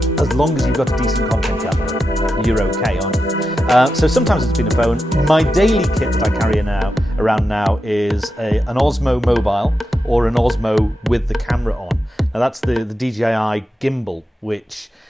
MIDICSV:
0, 0, Header, 1, 5, 480
1, 0, Start_track
1, 0, Key_signature, 1, "minor"
1, 0, Tempo, 566038
1, 1700, Time_signature, 4, 2, 24, 8
1, 10878, End_track
2, 0, Start_track
2, 0, Title_t, "Ambient pad"
2, 0, Program_c, 0, 92
2, 741, Note_on_c, 0, 71, 85
2, 1700, Note_on_c, 0, 52, 84
2, 1700, Note_on_c, 0, 64, 80
2, 1700, Note_on_c, 0, 67, 79
2, 3592, Note_off_c, 0, 71, 0
2, 3601, Note_off_c, 0, 52, 0
2, 3601, Note_off_c, 0, 64, 0
2, 3601, Note_off_c, 0, 67, 0
2, 10878, End_track
3, 0, Start_track
3, 0, Title_t, "Tonewheel organ"
3, 0, Program_c, 1, 16
3, 153, Note_on_c, 1, 54, 80
3, 155, Note_on_c, 1, 63, 72
3, 158, Note_on_c, 1, 71, 90
3, 266, Note_off_c, 1, 54, 0
3, 267, Note_off_c, 1, 63, 0
3, 268, Note_off_c, 1, 71, 0
3, 499, Note_on_c, 1, 54, 83
3, 502, Note_on_c, 1, 63, 76
3, 504, Note_on_c, 1, 71, 89
3, 639, Note_off_c, 1, 54, 0
3, 640, Note_off_c, 1, 63, 0
3, 642, Note_off_c, 1, 71, 0
3, 740, Note_on_c, 1, 57, 95
3, 742, Note_on_c, 1, 67, 91
3, 744, Note_on_c, 1, 71, 105
3, 1409, Note_off_c, 1, 57, 0
3, 1410, Note_off_c, 1, 67, 0
3, 1412, Note_off_c, 1, 71, 0
3, 1457, Note_on_c, 1, 57, 79
3, 1460, Note_on_c, 1, 67, 75
3, 1464, Note_on_c, 1, 71, 86
3, 1682, Note_off_c, 1, 57, 0
3, 1683, Note_off_c, 1, 67, 0
3, 1685, Note_off_c, 1, 71, 0
3, 1697, Note_on_c, 1, 55, 95
3, 1700, Note_on_c, 1, 64, 89
3, 1701, Note_on_c, 1, 71, 113
3, 2041, Note_off_c, 1, 55, 0
3, 2042, Note_off_c, 1, 64, 0
3, 2043, Note_off_c, 1, 71, 0
3, 2070, Note_on_c, 1, 55, 84
3, 2073, Note_on_c, 1, 64, 75
3, 2076, Note_on_c, 1, 71, 89
3, 2393, Note_off_c, 1, 55, 0
3, 2394, Note_off_c, 1, 64, 0
3, 2396, Note_off_c, 1, 71, 0
3, 2416, Note_on_c, 1, 55, 81
3, 2417, Note_on_c, 1, 64, 73
3, 2420, Note_on_c, 1, 71, 88
3, 2641, Note_off_c, 1, 55, 0
3, 2642, Note_off_c, 1, 64, 0
3, 2643, Note_off_c, 1, 71, 0
3, 2656, Note_on_c, 1, 55, 100
3, 2659, Note_on_c, 1, 64, 93
3, 2661, Note_on_c, 1, 71, 105
3, 3000, Note_off_c, 1, 55, 0
3, 3001, Note_off_c, 1, 64, 0
3, 3003, Note_off_c, 1, 71, 0
3, 3031, Note_on_c, 1, 55, 79
3, 3034, Note_on_c, 1, 64, 75
3, 3036, Note_on_c, 1, 71, 89
3, 3145, Note_off_c, 1, 55, 0
3, 3146, Note_off_c, 1, 64, 0
3, 3147, Note_off_c, 1, 71, 0
3, 3618, Note_on_c, 1, 54, 100
3, 3620, Note_on_c, 1, 63, 88
3, 3622, Note_on_c, 1, 71, 107
3, 3758, Note_off_c, 1, 54, 0
3, 3759, Note_off_c, 1, 63, 0
3, 3761, Note_off_c, 1, 71, 0
3, 3991, Note_on_c, 1, 54, 78
3, 3993, Note_on_c, 1, 63, 75
3, 3996, Note_on_c, 1, 71, 91
3, 4105, Note_off_c, 1, 54, 0
3, 4106, Note_off_c, 1, 63, 0
3, 4107, Note_off_c, 1, 71, 0
3, 4337, Note_on_c, 1, 54, 78
3, 4339, Note_on_c, 1, 63, 72
3, 4341, Note_on_c, 1, 71, 85
3, 4478, Note_off_c, 1, 54, 0
3, 4479, Note_off_c, 1, 63, 0
3, 4480, Note_off_c, 1, 71, 0
3, 4577, Note_on_c, 1, 57, 97
3, 4580, Note_on_c, 1, 67, 90
3, 4582, Note_on_c, 1, 71, 108
3, 5053, Note_off_c, 1, 71, 0
3, 5057, Note_on_c, 1, 54, 92
3, 5059, Note_off_c, 1, 57, 0
3, 5060, Note_off_c, 1, 67, 0
3, 5060, Note_on_c, 1, 63, 87
3, 5063, Note_on_c, 1, 71, 99
3, 5282, Note_off_c, 1, 54, 0
3, 5283, Note_off_c, 1, 63, 0
3, 5285, Note_off_c, 1, 71, 0
3, 5295, Note_on_c, 1, 54, 75
3, 5298, Note_on_c, 1, 63, 73
3, 5301, Note_on_c, 1, 71, 88
3, 5521, Note_off_c, 1, 54, 0
3, 5522, Note_off_c, 1, 63, 0
3, 5524, Note_off_c, 1, 71, 0
3, 10878, End_track
4, 0, Start_track
4, 0, Title_t, "808-style bass"
4, 0, Program_c, 2, 38
4, 153, Note_on_c, 2, 35, 106
4, 342, Note_off_c, 2, 35, 0
4, 501, Note_on_c, 2, 33, 93
4, 606, Note_off_c, 2, 33, 0
4, 739, Note_on_c, 2, 31, 100
4, 1034, Note_off_c, 2, 31, 0
4, 1112, Note_on_c, 2, 31, 104
4, 1302, Note_off_c, 2, 31, 0
4, 1458, Note_on_c, 2, 30, 96
4, 1564, Note_off_c, 2, 30, 0
4, 1701, Note_on_c, 2, 28, 113
4, 1995, Note_off_c, 2, 28, 0
4, 2072, Note_on_c, 2, 28, 104
4, 2262, Note_off_c, 2, 28, 0
4, 2419, Note_on_c, 2, 31, 107
4, 2525, Note_off_c, 2, 31, 0
4, 3381, Note_on_c, 2, 33, 96
4, 3486, Note_off_c, 2, 33, 0
4, 3620, Note_on_c, 2, 35, 100
4, 3914, Note_off_c, 2, 35, 0
4, 3992, Note_on_c, 2, 35, 103
4, 4181, Note_off_c, 2, 35, 0
4, 4340, Note_on_c, 2, 33, 96
4, 4446, Note_off_c, 2, 33, 0
4, 4578, Note_on_c, 2, 31, 100
4, 4873, Note_off_c, 2, 31, 0
4, 4951, Note_on_c, 2, 31, 91
4, 5036, Note_off_c, 2, 31, 0
4, 5060, Note_on_c, 2, 35, 101
4, 5248, Note_off_c, 2, 35, 0
4, 5300, Note_on_c, 2, 35, 95
4, 5406, Note_off_c, 2, 35, 0
4, 5540, Note_on_c, 2, 28, 112
4, 5834, Note_off_c, 2, 28, 0
4, 5912, Note_on_c, 2, 28, 98
4, 6102, Note_off_c, 2, 28, 0
4, 6258, Note_on_c, 2, 31, 93
4, 6364, Note_off_c, 2, 31, 0
4, 7219, Note_on_c, 2, 33, 94
4, 7325, Note_off_c, 2, 33, 0
4, 7460, Note_on_c, 2, 35, 110
4, 7754, Note_off_c, 2, 35, 0
4, 7832, Note_on_c, 2, 35, 101
4, 8021, Note_off_c, 2, 35, 0
4, 8180, Note_on_c, 2, 33, 89
4, 8285, Note_off_c, 2, 33, 0
4, 8420, Note_on_c, 2, 31, 102
4, 8714, Note_off_c, 2, 31, 0
4, 8793, Note_on_c, 2, 31, 99
4, 8982, Note_off_c, 2, 31, 0
4, 9138, Note_on_c, 2, 30, 92
4, 9245, Note_off_c, 2, 30, 0
4, 9381, Note_on_c, 2, 28, 104
4, 9675, Note_off_c, 2, 28, 0
4, 9753, Note_on_c, 2, 28, 97
4, 9942, Note_off_c, 2, 28, 0
4, 10099, Note_on_c, 2, 31, 97
4, 10205, Note_off_c, 2, 31, 0
4, 10878, End_track
5, 0, Start_track
5, 0, Title_t, "Drums"
5, 19, Note_on_c, 9, 42, 78
5, 19, Note_on_c, 9, 82, 56
5, 104, Note_off_c, 9, 42, 0
5, 104, Note_off_c, 9, 82, 0
5, 152, Note_on_c, 9, 36, 88
5, 153, Note_on_c, 9, 82, 80
5, 237, Note_off_c, 9, 36, 0
5, 238, Note_off_c, 9, 82, 0
5, 260, Note_on_c, 9, 37, 100
5, 261, Note_on_c, 9, 82, 73
5, 345, Note_off_c, 9, 37, 0
5, 346, Note_off_c, 9, 82, 0
5, 396, Note_on_c, 9, 82, 62
5, 481, Note_off_c, 9, 82, 0
5, 502, Note_on_c, 9, 42, 78
5, 502, Note_on_c, 9, 82, 56
5, 587, Note_off_c, 9, 42, 0
5, 587, Note_off_c, 9, 82, 0
5, 633, Note_on_c, 9, 82, 70
5, 634, Note_on_c, 9, 37, 103
5, 718, Note_off_c, 9, 82, 0
5, 719, Note_off_c, 9, 37, 0
5, 739, Note_on_c, 9, 36, 98
5, 741, Note_on_c, 9, 82, 78
5, 824, Note_off_c, 9, 36, 0
5, 826, Note_off_c, 9, 82, 0
5, 875, Note_on_c, 9, 82, 56
5, 960, Note_off_c, 9, 82, 0
5, 981, Note_on_c, 9, 42, 84
5, 981, Note_on_c, 9, 82, 61
5, 1066, Note_off_c, 9, 42, 0
5, 1066, Note_off_c, 9, 82, 0
5, 1113, Note_on_c, 9, 36, 101
5, 1114, Note_on_c, 9, 82, 76
5, 1197, Note_off_c, 9, 36, 0
5, 1199, Note_off_c, 9, 82, 0
5, 1218, Note_on_c, 9, 82, 67
5, 1221, Note_on_c, 9, 37, 96
5, 1221, Note_on_c, 9, 39, 95
5, 1303, Note_off_c, 9, 82, 0
5, 1306, Note_off_c, 9, 37, 0
5, 1306, Note_off_c, 9, 39, 0
5, 1355, Note_on_c, 9, 82, 53
5, 1440, Note_off_c, 9, 82, 0
5, 1458, Note_on_c, 9, 36, 91
5, 1461, Note_on_c, 9, 42, 75
5, 1461, Note_on_c, 9, 82, 55
5, 1543, Note_off_c, 9, 36, 0
5, 1545, Note_off_c, 9, 42, 0
5, 1545, Note_off_c, 9, 82, 0
5, 1597, Note_on_c, 9, 82, 74
5, 1681, Note_off_c, 9, 82, 0
5, 1700, Note_on_c, 9, 36, 120
5, 1700, Note_on_c, 9, 82, 80
5, 1785, Note_off_c, 9, 36, 0
5, 1785, Note_off_c, 9, 82, 0
5, 1834, Note_on_c, 9, 82, 43
5, 1918, Note_off_c, 9, 82, 0
5, 1938, Note_on_c, 9, 42, 74
5, 1938, Note_on_c, 9, 82, 53
5, 1939, Note_on_c, 9, 37, 88
5, 2023, Note_off_c, 9, 42, 0
5, 2023, Note_off_c, 9, 82, 0
5, 2024, Note_off_c, 9, 37, 0
5, 2072, Note_on_c, 9, 36, 94
5, 2072, Note_on_c, 9, 82, 78
5, 2157, Note_off_c, 9, 36, 0
5, 2157, Note_off_c, 9, 82, 0
5, 2179, Note_on_c, 9, 82, 80
5, 2264, Note_off_c, 9, 82, 0
5, 2315, Note_on_c, 9, 82, 64
5, 2400, Note_off_c, 9, 82, 0
5, 2418, Note_on_c, 9, 36, 100
5, 2421, Note_on_c, 9, 42, 79
5, 2421, Note_on_c, 9, 82, 58
5, 2503, Note_off_c, 9, 36, 0
5, 2506, Note_off_c, 9, 42, 0
5, 2506, Note_off_c, 9, 82, 0
5, 2553, Note_on_c, 9, 82, 70
5, 2637, Note_off_c, 9, 82, 0
5, 2658, Note_on_c, 9, 36, 94
5, 2660, Note_on_c, 9, 82, 80
5, 2743, Note_off_c, 9, 36, 0
5, 2744, Note_off_c, 9, 82, 0
5, 2795, Note_on_c, 9, 82, 59
5, 2879, Note_off_c, 9, 82, 0
5, 2902, Note_on_c, 9, 42, 84
5, 2902, Note_on_c, 9, 82, 61
5, 2987, Note_off_c, 9, 42, 0
5, 2987, Note_off_c, 9, 82, 0
5, 3033, Note_on_c, 9, 36, 107
5, 3033, Note_on_c, 9, 37, 89
5, 3035, Note_on_c, 9, 82, 75
5, 3117, Note_off_c, 9, 36, 0
5, 3118, Note_off_c, 9, 37, 0
5, 3120, Note_off_c, 9, 82, 0
5, 3139, Note_on_c, 9, 82, 72
5, 3142, Note_on_c, 9, 37, 97
5, 3142, Note_on_c, 9, 39, 99
5, 3224, Note_off_c, 9, 82, 0
5, 3227, Note_off_c, 9, 37, 0
5, 3227, Note_off_c, 9, 39, 0
5, 3276, Note_on_c, 9, 82, 52
5, 3360, Note_off_c, 9, 82, 0
5, 3379, Note_on_c, 9, 42, 78
5, 3379, Note_on_c, 9, 82, 55
5, 3464, Note_off_c, 9, 42, 0
5, 3464, Note_off_c, 9, 82, 0
5, 3516, Note_on_c, 9, 82, 74
5, 3601, Note_off_c, 9, 82, 0
5, 3619, Note_on_c, 9, 82, 77
5, 3620, Note_on_c, 9, 36, 127
5, 3704, Note_off_c, 9, 82, 0
5, 3705, Note_off_c, 9, 36, 0
5, 3753, Note_on_c, 9, 82, 43
5, 3838, Note_off_c, 9, 82, 0
5, 3858, Note_on_c, 9, 42, 77
5, 3858, Note_on_c, 9, 82, 55
5, 3943, Note_off_c, 9, 42, 0
5, 3943, Note_off_c, 9, 82, 0
5, 3992, Note_on_c, 9, 36, 91
5, 3992, Note_on_c, 9, 82, 76
5, 4076, Note_off_c, 9, 36, 0
5, 4077, Note_off_c, 9, 82, 0
5, 4098, Note_on_c, 9, 37, 100
5, 4098, Note_on_c, 9, 82, 78
5, 4182, Note_off_c, 9, 37, 0
5, 4183, Note_off_c, 9, 82, 0
5, 4234, Note_on_c, 9, 82, 63
5, 4318, Note_off_c, 9, 82, 0
5, 4341, Note_on_c, 9, 42, 76
5, 4341, Note_on_c, 9, 82, 59
5, 4426, Note_off_c, 9, 42, 0
5, 4426, Note_off_c, 9, 82, 0
5, 4472, Note_on_c, 9, 82, 71
5, 4473, Note_on_c, 9, 37, 104
5, 4557, Note_off_c, 9, 37, 0
5, 4557, Note_off_c, 9, 82, 0
5, 4578, Note_on_c, 9, 36, 95
5, 4579, Note_on_c, 9, 82, 78
5, 4663, Note_off_c, 9, 36, 0
5, 4663, Note_off_c, 9, 82, 0
5, 4714, Note_on_c, 9, 82, 55
5, 4799, Note_off_c, 9, 82, 0
5, 4819, Note_on_c, 9, 42, 86
5, 4819, Note_on_c, 9, 82, 60
5, 4904, Note_off_c, 9, 42, 0
5, 4904, Note_off_c, 9, 82, 0
5, 4952, Note_on_c, 9, 36, 103
5, 4953, Note_on_c, 9, 82, 73
5, 5036, Note_off_c, 9, 36, 0
5, 5038, Note_off_c, 9, 82, 0
5, 5058, Note_on_c, 9, 82, 70
5, 5060, Note_on_c, 9, 36, 63
5, 5143, Note_off_c, 9, 82, 0
5, 5144, Note_off_c, 9, 36, 0
5, 5194, Note_on_c, 9, 82, 52
5, 5279, Note_off_c, 9, 82, 0
5, 5299, Note_on_c, 9, 42, 78
5, 5299, Note_on_c, 9, 82, 54
5, 5300, Note_on_c, 9, 36, 99
5, 5384, Note_off_c, 9, 42, 0
5, 5384, Note_off_c, 9, 82, 0
5, 5385, Note_off_c, 9, 36, 0
5, 5434, Note_on_c, 9, 36, 96
5, 5436, Note_on_c, 9, 82, 76
5, 5519, Note_off_c, 9, 36, 0
5, 5521, Note_off_c, 9, 82, 0
5, 5540, Note_on_c, 9, 36, 118
5, 5625, Note_off_c, 9, 36, 0
5, 5780, Note_on_c, 9, 37, 87
5, 5865, Note_off_c, 9, 37, 0
5, 5912, Note_on_c, 9, 36, 86
5, 5997, Note_off_c, 9, 36, 0
5, 6258, Note_on_c, 9, 36, 88
5, 6343, Note_off_c, 9, 36, 0
5, 6498, Note_on_c, 9, 36, 88
5, 6583, Note_off_c, 9, 36, 0
5, 6872, Note_on_c, 9, 36, 102
5, 6873, Note_on_c, 9, 37, 85
5, 6957, Note_off_c, 9, 36, 0
5, 6958, Note_off_c, 9, 37, 0
5, 6981, Note_on_c, 9, 37, 92
5, 7066, Note_off_c, 9, 37, 0
5, 7460, Note_on_c, 9, 36, 114
5, 7545, Note_off_c, 9, 36, 0
5, 7832, Note_on_c, 9, 36, 89
5, 7917, Note_off_c, 9, 36, 0
5, 7939, Note_on_c, 9, 37, 93
5, 8024, Note_off_c, 9, 37, 0
5, 8314, Note_on_c, 9, 37, 100
5, 8399, Note_off_c, 9, 37, 0
5, 8419, Note_on_c, 9, 36, 95
5, 8504, Note_off_c, 9, 36, 0
5, 8793, Note_on_c, 9, 36, 99
5, 8878, Note_off_c, 9, 36, 0
5, 8903, Note_on_c, 9, 37, 93
5, 8988, Note_off_c, 9, 37, 0
5, 9138, Note_on_c, 9, 36, 89
5, 9223, Note_off_c, 9, 36, 0
5, 9381, Note_on_c, 9, 36, 120
5, 9466, Note_off_c, 9, 36, 0
5, 9622, Note_on_c, 9, 37, 87
5, 9706, Note_off_c, 9, 37, 0
5, 9753, Note_on_c, 9, 36, 85
5, 9838, Note_off_c, 9, 36, 0
5, 10099, Note_on_c, 9, 36, 92
5, 10184, Note_off_c, 9, 36, 0
5, 10339, Note_on_c, 9, 36, 90
5, 10424, Note_off_c, 9, 36, 0
5, 10713, Note_on_c, 9, 36, 102
5, 10713, Note_on_c, 9, 37, 85
5, 10798, Note_off_c, 9, 36, 0
5, 10798, Note_off_c, 9, 37, 0
5, 10822, Note_on_c, 9, 37, 93
5, 10878, Note_off_c, 9, 37, 0
5, 10878, End_track
0, 0, End_of_file